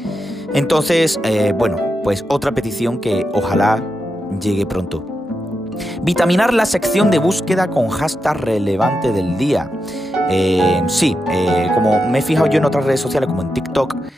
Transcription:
felt piano
0.04 G1 G2
0.28 A3
0.48 D3 D4 B4
0.72 A3
0.94 G3
1.14 A3 E4 C#5
1.38 B3 G4 E5
1.59 A3 F#4 D5
1.77 D3 G4 E5
2.02 A3
2.25 D3
2.49 A3
2.69 G3
2.91 A3
3.11 B3 F#4 D5
3.33 A3 D4 B4
3.52 A1 A2 C4 A4
3.78 C4
3.99 F3
4.22 C4
4.44 A3
4.65 C4
4.87 D4
5.08 C4
5.29 A2
5.51 A3
5.73 F3
5.95 C4
6.16 A3 F4 C5
6.38 C4
6.59 D4
6.83 C4 F4 D5
7.01 A1 A2 A4 E5
7.25 C#4
7.47 E3
7.67 C#4
7.89 A3
8.12 C#4
8.34 D4
8.59 C#4
8.81 E3 C#5 A5
9.04 C#4
9.27 E3
9.49 C#4
9.72 A3
9.92 C#4
10.14 D4 A4 F#5
10.37 C#4
10.59 G#1 G#2 B4 G#5
10.81 B3
11.05 G#3
11.26 B3 C#5 A5
11.47 E3 A4 F#5
11.68 B3 B4 G#5
11.92 C#4 A4 F#5
12.15 B3
12.36 G#2 G#4 E5
12.60 E3
12.82 G#3
13.06 B3
13.27 E3
13.50 B3
13.72 C#4
13.94 B3

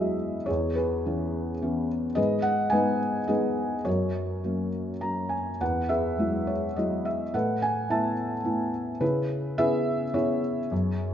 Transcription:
felt piano
Already playing: E2 F#3 G#3 E4 F#4 G#4 B4 D#5 E5
0.46 E2 G#4 C#5
0.75 G#4 B4
1.06 E3 B3 C#4
1.62 E3 B3 C#4
2.15 G#2 G#4 B4 D#5
2.42 F#5
2.70 G#3 B3 D#4 B4 D#5 G#5
3.28 G#3 B3 D#4 G#4 B4 D#5
3.85 F#2 F#4 A#4 C#5
4.44 F#3 A#3 C#4
5.01 F#3 A#3 C#4 A#5
5.29 G#5
5.61 E2 B4 F#5
5.89 G#4 B4 E5
6.18 F#3 G#3 E4
6.47 C#5
6.76 F#3 G#3 E4 D#5
7.05 E5
7.34 A2 A4 B4 F#5
7.62 G#5
7.89 A3 B3 E4 E5 A5
8.44 A3 B3 E4
9.01 C#3 E4 G#4 B4
9.58 B3 C#4 E4 G#4 B4 E5
10.14 B3 C#4 E4 G#4 C#5
10.72 F#2

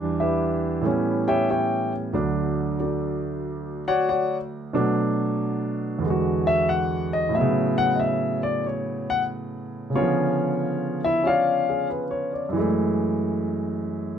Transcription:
grand piano
Already playing: E2 E3 G3 D4
0.20 E4 G4 B4 E5
0.81 A2 E3 G3 A3
0.85 B3 C#4
1.28 G4 C#5 E5 G5
1.50 G4 C#5 E5 G5
2.13 D2 D3 F#3 D4
2.80 D4 F#4 A4 D5
3.88 F#4 C#5 D5 F#5
4.09 F#4 C#5 D5 F#5
4.73 B2 F#3 A3 D4
5.99 E2 D3
6.06 G#3
6.10 F#4
6.47 E5
6.69 F#5
7.13 D#5
7.29 A2
7.33 F#3 B3 E5
7.40 C#3
7.78 F#5
7.95 D#5
8.00 E5
8.43 D5
8.67 C#5
9.10 F#5
9.90 C#3
9.94 D3 B3 C#4 F4 G#4 C#5
10.01 F3
11.04 E4 E5
11.23 C#4 F4 C#5 D5 F5
11.69 G#4
11.90 B4
12.11 C#5
12.33 D5
12.49 F#2 E3
12.57 G#3 A3

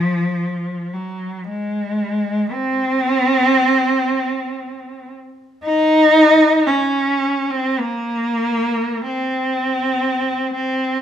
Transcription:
cello
Already playing: F3
0.93 F#3
1.49 G#3
2.51 C4
5.63 D#4
6.66 C#4
7.50 C4
7.79 A#3
9.06 C4
10.55 C4

